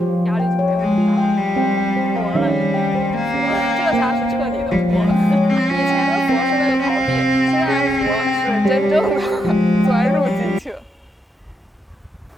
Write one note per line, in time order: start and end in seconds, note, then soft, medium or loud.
0.00 1.36 F3 medium
0.00 0.39 F4 medium
0.00 0.20 C5 medium
0.40 0.98 G5 medium
0.59 0.98 C#5 medium
0.80 1.39 G#3 medium
0.98 1.37 F4 medium
1.18 1.57 G5 medium
1.37 2.17 G3 medium
1.56 2.25 C4 medium
1.56 1.95 C5 medium
1.56 1.76 G5 medium
1.77 2.36 G5 medium
1.97 2.36 C5 medium
2.15 2.37 F3 medium
2.15 2.56 F5 medium
2.35 3.72 D#3 medium
2.35 3.15 G3 medium
2.35 2.75 C#4 medium
2.74 3.34 G5 medium
2.95 3.34 C5 medium
3.14 4.32 A#3 medium
3.34 3.73 C#4 medium
3.53 3.92 G5 medium
3.93 4.62 A#3 medium
3.93 4.31 C5 medium
3.93 4.52 G5 medium
4.13 4.72 F5 medium
4.33 4.72 C5 medium
4.52 4.92 C#5 medium
4.71 6.09 F3 medium
4.71 4.80 G3 medium
4.71 5.11 F4 medium
4.90 5.52 G#3 medium
5.11 5.71 G5 medium
5.31 5.71 C#5 medium
5.50 5.71 C4 medium
5.70 6.30 C#4 medium
5.70 6.10 F4 medium
5.89 6.28 G5 medium
6.29 6.81 C4 medium
6.29 6.98 C4 medium
6.29 6.68 C5 medium
6.29 6.49 G5 medium
6.50 7.09 G5 medium
6.69 7.08 C5 medium
6.81 6.89 C#4 medium
6.88 7.67 C4 medium
6.88 7.29 F5 medium
7.08 8.45 C3 medium
7.08 7.48 C4 medium
7.48 8.07 G5 medium
7.68 7.87 C#4 medium
7.68 8.07 G#4 medium
7.87 7.98 C#4 medium
7.98 8.48 C4 medium
8.07 8.47 C4 medium
8.27 8.86 G5 medium
8.46 8.66 G#3 medium
8.65 9.25 G3 medium
8.65 9.34 G3 medium
8.65 9.05 G4 medium
8.65 8.85 C#5 medium
8.86 9.45 C#5 soft
9.06 9.45 G4 medium
9.25 9.65 C5 medium
9.45 10.59 F3 medium
9.45 10.20 G#3 medium
9.45 9.85 F4 medium
9.85 10.44 G5 medium
10.04 10.44 C#5 medium
10.24 10.59 G3 medium
10.44 10.59 F4 medium